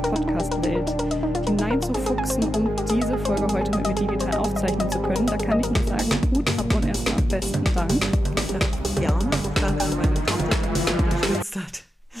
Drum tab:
HH |xx-xxx-xxx-xxx-x|xx-xxx-xxx-xxx-x|xx-xxx-xxx-xxx-x|xxoxxxoxxxoxxxox|
SD |----------------|----------------|----------------|o--o--o-o--o----|
CG |----------------|----------------|----------------|O--O--O--O--O--O|
BD |----------------|----------------|----------------|o---o---o---o---|

HH |xxoxxxoxxxoxxxox|xxoxxxoxxxoxxxox|
SD |o--o--o-o-----o-|o-----o-o--o--o-|
CG |--O--O--O--O--O-|-O--O--O--O--O--|
BD |o---o---o---o---|o---o---o---o---|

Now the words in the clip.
Podcast-Welt hineinzufuchsen, um diese Folge heute mit mir digital aufzeichnen zu können. Da kann ich nur sagen, Hut ab und erstmal besten Dank. Ja, gerne. Auch Dank an meine Tochter, die mich da unterstützt hat.